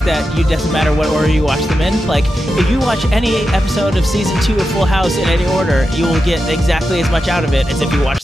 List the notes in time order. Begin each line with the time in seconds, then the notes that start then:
Already playing: D3 D4 F4 A4 D5 F5 F6
0.03 D2 F3, closed hi-hat
0.14 D2 A4, open hi-hat
0.26 D1 F3, closed hi-hat
0.37 F3 C5 E5 E6, kick, closed hi-hat
0.48 closed hi-hat
0.59 D2 A3, open hi-hat, mid tom
0.70 D2 F3 F4 D5 D6, closed hi-hat, mid tom
0.81 A4, kick, clap, closed hi-hat
0.92 F3, closed hi-hat
1.03 D2 F3 A4 C5 C6, clap, open hi-hat
1.14 D2, closed hi-hat, mid tom
1.26 A3, kick, closed hi-hat
1.37 F3, closed hi-hat
1.48 D1 F4 A4 A5, open hi-hat
1.59 D2 F3, closed hi-hat
1.70 F3, kick, clap, closed hi-hat
1.81 D2 F4 A4 A5, closed hi-hat
1.92 D2 A3, open hi-hat
2.03 D1 F3, closed hi-hat
2.14 G3 A#3 G4 A#4 D5 D6, kick, closed hi-hat
2.26 closed hi-hat
2.37 G1 A#3, open hi-hat, mid tom
2.48 G1 G3 A4 C5 C6, mid tom
2.59 A#4, kick, clap, closed hi-hat
2.70 G3, closed hi-hat
2.81 G1 G3 A#4 D5 D6, open hi-hat
2.92 G1, closed hi-hat
3.03 A#3, kick, closed hi-hat
3.14 G3, closed hi-hat
3.26 G2 A#4 D5 D6, open hi-hat
3.37 G1 G3, closed hi-hat
3.48 G3 A#4 D5 D6, kick, clap, closed hi-hat
3.59 G1, closed hi-hat
3.70 G1 A#3, open hi-hat
3.81 G2 G3, closed hi-hat
3.92 A4 A#4 C5 C6, kick, closed hi-hat
4.03 G3, closed hi-hat
4.14 G1 G3, open hi-hat, mid tom
4.25 G1 G4 A#4 A#5, closed hi-hat, mid tom
4.37 A#3, kick, clap, closed hi-hat
4.48 G3, closed hi-hat
4.59 G1 F4 A4 A#4 A5, clap, open hi-hat
4.70 G1 G3, closed hi-hat, mid tom
4.81 G3, kick, closed hi-hat
4.92 closed hi-hat
5.03 G2 A#3 G4 A#4 A#5, open hi-hat
5.14 G1 G3, closed hi-hat
5.26 A#4, kick, clap, closed hi-hat
5.37 G1 G3 F4 A4 A5, closed hi-hat
5.48 G1 G3, open hi-hat
5.59 G2, closed hi-hat
5.70 A#3 D4 F4 D5 F5 F6, kick, closed hi-hat
5.81 F3, closed hi-hat
5.92 A#1 A#4, open hi-hat, mid tom
6.03 A#1 F3 D5 F5 F6, closed hi-hat, mid tom
6.14 F3, kick, clap, closed hi-hat
6.26 closed hi-hat
6.37 A#1 A#3 D5 F5 F6, open hi-hat
6.48 A#1 F3, closed hi-hat
6.59 A#4, kick, closed hi-hat
6.70 F3, closed hi-hat
6.81 A#2 F3 D5 F5 F6, open hi-hat
6.92 A#1, closed hi-hat
7.03 A#3 D5 F5 F6, kick, clap, closed hi-hat
7.14 A#1 F3, closed hi-hat
7.26 A#1 A#4, open hi-hat
7.37 A#2 F3, closed hi-hat
7.48 F3 D5 F5 F6, kick, closed hi-hat
7.59 closed hi-hat
7.70 A#1 A#3, open hi-hat, mid tom
7.81 A#1 F3 A#4 D5 D6, closed hi-hat, mid tom
7.92 A#4, kick, clap, closed hi-hat
8.03 F3, closed hi-hat
8.14 A#1 F3 D5 F5 F6, kick, clap, open hi-hat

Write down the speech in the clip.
that you doesn't matter what order you watch them in. Like, if you watch any episode of season two of Full House in any order, you will get exactly as much out of it as if you watch